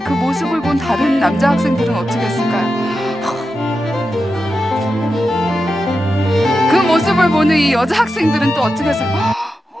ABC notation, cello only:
X:1
M:6/8
L:1/8
Q:3/8=103
K:F
V:1 name="Cello" clef=bass
F,,3 E,,3 | F,,3 B,,3 | C,3 C,2 z | B,,3 G,,3 |
A,,3 F,,3 | G,,3 C,3 | F,,4- F,, z | [K:Aphr] A,, B,, A,, E,, G,, A,, |]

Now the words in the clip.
그 모습을 본 다른 남자 학생들은 어떻게 했을까요? 그 모습을 보는 이 여자 학생들은 또 어떻게 했을까요?